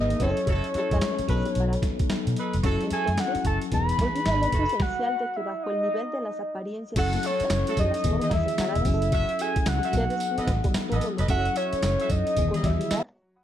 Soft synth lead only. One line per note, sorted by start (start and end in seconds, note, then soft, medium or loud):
0.00 0.24 D#5 medium
0.22 2.38 C#5 loud
2.93 3.21 G#5 loud
3.20 3.46 F#5 medium
3.47 3.58 A5 loud
3.74 4.83 B5 loud
4.82 5.38 F#5 loud
5.36 5.65 E5 medium
5.63 6.70 D#5 medium
6.99 7.28 F#5 medium
7.26 7.79 C#5 medium
7.79 8.34 D#5 loud
8.33 9.13 E5 loud
9.14 9.43 E5 loud
9.41 9.69 G#5 loud
9.68 11.02 F#5 loud
11.30 11.58 F#5 loud
11.57 12.13 C#5 loud
12.11 12.60 D#5 loud
12.60 12.66 D#5 medium
12.65 13.03 E5 loud